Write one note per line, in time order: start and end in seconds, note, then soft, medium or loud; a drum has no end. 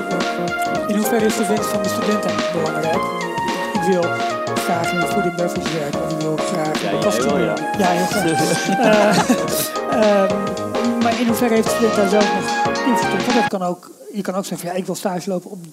0.00 0.10 A#3 medium
0.00 0.11 D#4 medium
0.00 0.11 F4 medium
0.00 0.77 C5 medium
0.00 0.11 C#5 medium
0.00 0.77 D#5 medium
0.00 0.49 F5 loud
0.10 0.19 F3 medium
0.10 0.47 A#3 medium
0.10 0.47 D#4 medium
0.10 0.47 F4 medium
0.10 0.47 C#5 medium
0.10 closed hi-hat medium
0.20 snare loud
0.20 closed hi-hat medium
0.38 0.46 F3 loud
0.48 0.78 F5 medium
0.48 kick medium
0.48 closed hi-hat medium
0.65 0.74 G1 medium
0.65 0.75 A#3 medium
0.65 0.75 D#4 medium
0.65 0.76 F4 medium
0.65 0.76 C#5 medium
0.65 closed hi-hat medium
0.75 0.90 G#1 loud
0.75 1.05 D#5 medium
0.75 kick loud
0.75 closed hi-hat medium
1.02 1.45 A#3 medium
1.02 1.45 G4 medium
1.02 1.46 G#4 medium
1.02 1.46 C5 medium
1.02 1.33 G5 medium
1.02 closed hi-hat medium
1.19 1.28 A#1 medium
1.19 kick medium
1.19 closed hi-hat medium
1.30 1.60 F5 medium
1.30 snare loud
1.30 closed hi-hat medium
1.47 1.51 G#1 soft
1.57 1.72 G#1 medium
1.57 1.87 A#3 medium
1.57 1.87 G4 medium
1.57 1.88 G#4 medium
1.57 1.88 C5 medium
1.57 1.85 D#5 medium
1.57 kick loud
1.57 closed hi-hat medium
1.74 kick medium
1.74 closed hi-hat medium
1.84 1.99 G#2 medium
1.84 2.69 D#5 loud
1.84 closed hi-hat medium
2.01 2.38 A#3 medium
2.01 2.38 G4 medium
2.01 2.38 G#4 medium
2.01 2.38 C5 medium
2.01 snare medium
2.11 2.19 G#2 soft
2.11 closed hi-hat medium
2.29 2.37 G#2 loud
2.29 snare medium
2.29 closed hi-hat medium
2.38 snare loud
2.38 closed hi-hat medium
2.56 2.65 G#2 loud
2.56 2.85 A#3 medium
2.56 2.85 G4 medium
2.56 2.85 G#4 medium
2.56 2.85 C5 medium
2.66 2.84 F5 loud
2.66 closed hi-hat medium
2.83 2.92 A1 medium
2.83 2.97 G#5 medium
2.83 closed hi-hat soft
2.93 3.08 A#1 loud
2.93 3.36 A#3 medium
2.93 3.36 F4 medium
2.93 3.37 G#4 medium
2.93 3.37 C#5 medium
2.93 3.24 C6 loud
2.93 kick loud
2.93 closed hi-hat medium
3.21 3.78 A#5 loud
3.21 closed hi-hat medium
3.38 3.46 C#2 medium
3.38 kick medium
3.38 closed hi-hat medium
3.48 3.91 A#3 medium
3.48 3.91 F4 medium
3.48 3.91 G#4 medium
3.48 3.56 C5 medium
3.48 snare loud
3.48 closed hi-hat medium
3.55 3.94 C#5 medium
3.65 3.69 A#1 soft
3.75 3.90 A#1 loud
3.75 4.03 G#5 loud
3.75 kick medium
3.75 closed hi-hat medium
3.92 closed hi-hat medium
4.02 4.17 A#2 loud
4.02 4.32 A#3 medium
4.02 4.33 F4 medium
4.02 4.33 G#4 medium
4.02 4.33 C#5 medium
4.02 4.32 F5 medium
4.02 closed hi-hat medium
4.20 snare medium
4.30 4.37 A#2 soft
4.30 4.49 D#5 medium
4.30 closed hi-hat medium
4.47 4.55 A#2 loud
4.47 4.83 A#3 medium
4.47 4.83 F4 medium
4.47 4.83 G#4 medium
4.47 4.84 C#5 medium
4.47 4.59 C#5 medium
4.47 closed hi-hat medium
4.56 4.84 F5 medium
4.56 snare loud
4.56 closed hi-hat medium
4.74 4.83 A#2 loud
4.84 5.35 F5 medium
4.84 kick medium
4.84 closed hi-hat medium
5.01 5.10 D2 medium
5.01 5.11 A#3 medium
5.01 5.11 F4 medium
5.01 5.12 G#4 medium
5.01 5.12 C#5 medium
5.01 closed hi-hat medium
5.11 5.26 D#2 loud
5.11 kick loud
5.11 closed hi-hat medium
5.38 5.81 G#3 medium
5.38 5.82 D#4 medium
5.38 5.82 F4 medium
5.38 5.82 C#5 medium
5.38 closed hi-hat medium
5.56 5.64 F2 loud
5.56 kick medium
5.56 closed hi-hat medium
5.66 snare loud
5.66 closed hi-hat medium
5.83 5.87 D#2 soft
5.93 6.08 D#2 medium
5.93 6.23 G#3 medium
5.93 6.24 D#4 medium
5.93 6.24 F4 medium
5.93 6.24 C#5 medium
5.93 kick loud
5.93 closed hi-hat medium
6.10 closed hi-hat medium
6.21 6.35 D#3 loud
6.21 closed hi-hat medium
6.37 6.74 G#3 medium
6.37 6.74 D#4 medium
6.37 6.74 F4 medium
6.37 6.75 C#5 loud
6.37 snare medium
6.48 6.55 D#3 soft
6.48 closed hi-hat medium
6.65 6.74 D#3 medium
6.65 closed hi-hat soft
6.75 snare loud
6.75 closed hi-hat medium
6.92 7.01 D#3 medium
6.92 7.21 G#3 medium
6.92 7.21 D#4 medium
6.92 7.22 F4 medium
6.92 7.22 C#5 medium
7.02 7.23 D#5 loud
7.02 kick medium
7.02 closed hi-hat medium
7.20 7.28 E2 loud
7.20 7.60 F5 loud
7.20 closed hi-hat medium
7.29 7.44 F2 loud
7.29 7.72 A#3 medium
7.29 7.72 D#4 medium
7.29 7.73 F4 medium
7.29 7.73 C#5 medium
7.29 kick loud
7.29 closed hi-hat medium
7.57 8.12 G#5 loud
7.57 closed hi-hat medium
7.74 7.83 G#2 medium
7.74 kick medium
7.74 closed hi-hat soft
7.84 8.27 A#3 medium
7.84 8.27 D#4 medium
7.84 8.27 F4 medium
7.84 8.27 D#5 medium
7.84 snare loud
7.84 closed hi-hat medium
8.02 8.06 F2 soft
8.11 8.26 F2 loud
8.11 8.87 G5 loud
8.11 kick medium
8.11 closed hi-hat medium
8.28 closed hi-hat medium
8.38 8.53 F3 medium
8.38 8.69 A#3 medium
8.38 8.69 D#4 medium
8.38 8.69 F4 medium
8.38 8.69 C#5 medium
8.38 closed hi-hat medium
8.56 snare medium
8.66 8.73 F3 medium
8.66 closed hi-hat medium
8.83 8.92 F3 medium
8.83 9.19 A#3 medium
8.83 9.20 D#4 medium
8.83 9.20 F4 medium
8.83 9.20 C5 medium
8.83 9.25 F5 loud
8.83 closed hi-hat medium
8.93 snare loud
8.93 closed hi-hat medium
9.11 9.19 F3 loud
9.21 9.52 C#5 medium
9.21 kick medium
9.21 closed hi-hat medium
9.37 9.46 G1 medium
9.37 9.48 A#3 medium
9.37 9.48 D#4 medium
9.37 9.48 F4 medium
9.37 9.48 C#5 medium
9.37 closed hi-hat medium
9.48 9.62 G#1 loud
9.48 11.13 D#5 medium
9.48 kick loud
9.48 closed hi-hat medium
9.75 10.18 A#3 medium
9.75 10.18 G4 medium
9.75 10.18 G#4 medium
9.75 10.18 C5 medium
9.75 closed hi-hat medium
9.92 10.01 A#1 medium
9.92 kick medium
9.92 closed hi-hat medium
10.02 snare loud
10.02 closed hi-hat medium
10.20 10.24 G#1 medium
10.30 10.44 G#1 loud
10.30 10.60 A#3 medium
10.30 10.60 G4 medium
10.30 10.60 G#4 medium
10.30 10.61 C5 medium
10.30 kick loud
10.30 closed hi-hat medium
10.47 kick medium
10.47 closed hi-hat medium
10.57 10.72 G#2 loud
10.57 closed hi-hat medium
10.74 11.10 A#3 medium
10.74 11.11 G4 medium
10.74 11.11 G#4 medium
10.74 11.11 C5 medium
10.74 snare medium
10.84 10.92 G#2 soft
10.84 closed hi-hat medium
11.01 11.10 G#2 loud
11.01 snare medium
11.01 closed hi-hat medium
11.12 snare loud
11.12 closed hi-hat medium
11.28 11.37 G#2 loud
11.28 11.58 A#3 medium
11.28 11.58 G4 medium
11.28 11.58 G#4 medium
11.28 11.58 C5 loud
11.28 kick medium
11.39 kick medium
11.39 closed hi-hat medium
11.57 11.65 A1 medium
11.57 closed hi-hat medium
11.65 12.03 A#1 loud
11.65 13.49 G#3 medium
11.65 11.78 A#3 medium
11.65 13.49 A#3 medium
11.65 13.49 C#4 medium
11.65 11.79 F4 medium
11.65 11.79 G#4 medium
11.65 11.79 C#5 loud
11.65 11.96 D#5 medium
11.65 kick loud
11.65 closed hi-hat medium
11.65 crash loud
11.65 tambourine medium
11.82 12.01 A#3 medium
11.82 12.01 F4 medium
11.82 12.01 G#4 medium
11.82 12.01 C#5 medium
11.93 12.11 F5 medium
11.93 closed hi-hat medium
12.10 12.47 A#3 medium
12.10 12.47 F4 medium
12.10 12.47 G#4 medium
12.10 12.47 A#4 medium
12.10 12.21 G5 medium
12.10 closed hi-hat medium
12.21 12.78 G#5 loud
12.21 snare loud
12.21 closed hi-hat medium
12.21 tambourine medium
12.38 12.46 G#1 medium
12.48 open hi-hat medium
12.48 tambourine medium
12.65 12.74 A#1 medium
12.65 12.83 A#3 medium
12.65 12.83 F4 medium
12.65 12.83 G#4 medium
12.65 12.83 C#5 loud
12.65 kick loud
12.65 closed hi-hat medium
12.75 13.03 A#5 loud
12.75 closed hi-hat medium
12.75 tambourine medium
12.92 13.40 A#3 medium
12.92 13.40 F4 medium
12.92 13.41 G#4 medium
12.92 13.41 C#5 medium
13.02 13.25 C#2 medium
13.02 13.16 G5 loud
13.02 kick loud
13.02 closed hi-hat medium
13.02 tambourine medium
13.20 snare medium
13.20 closed hi-hat medium
13.30 13.49 G#5 loud
13.30 snare loud
13.30 closed hi-hat medium
13.30 tambourine loud